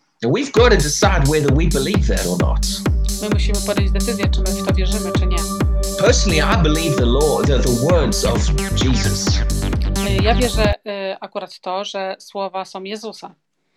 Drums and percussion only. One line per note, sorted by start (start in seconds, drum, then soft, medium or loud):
0.57 kick loud
0.80 open hi-hat loud
1.02 kick loud
1.25 open hi-hat loud
1.48 kick loud
1.71 open hi-hat loud
1.94 kick loud
2.17 open hi-hat loud
2.40 kick loud
2.63 open hi-hat loud
2.86 kick loud
3.09 open hi-hat loud
3.32 kick loud
3.54 open hi-hat loud
3.77 kick loud
4.00 open hi-hat loud
4.23 kick loud
4.46 open hi-hat loud
4.69 kick loud
4.92 open hi-hat loud
5.15 kick loud
5.38 open hi-hat loud
5.60 kick loud
5.83 open hi-hat loud
6.06 kick loud
6.29 kick medium
6.29 open hi-hat loud
6.52 kick loud
6.75 open hi-hat loud
6.98 kick loud
7.21 open hi-hat loud
7.44 kick loud
7.67 open hi-hat loud
7.89 kick loud
8.12 open hi-hat loud
8.35 kick loud
8.58 open hi-hat loud
8.81 kick loud
9.04 open hi-hat loud
9.27 kick loud
9.50 open hi-hat loud
9.73 kick loud
9.96 open hi-hat loud
10.19 kick loud
10.42 open hi-hat medium
10.64 kick loud